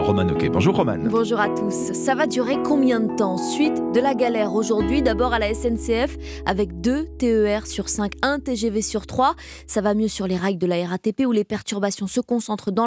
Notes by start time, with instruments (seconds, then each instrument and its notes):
Already playing: tine electric piano A3 D4 E4, nylon-string guitar G#4
0.35 tine electric piano E3 B3 E4 G#4
1.43 tine electric piano B3 E4 F#4
2.53 tine electric piano B3 E4 F#4
3.09 tine electric piano A5
3.38 tine electric piano G#5
3.65 tine electric piano B3 E4 G#4 F#5
4.23 tine electric piano E5
4.77 tine electric piano C#2 C#4 E4, nylon-string guitar E4
4.83 tine electric piano G#4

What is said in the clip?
Roman Oquet. Bonjour Roman. Bonjour à tous. Ça va durer combien de temps? Suite de la galère aujourd'hui, d'abord à la SNCF avec 2 TER sur 5, 1 TGV sur 3. Ça va mieux sur les rails de la RATP où les perturbations se concentrent dans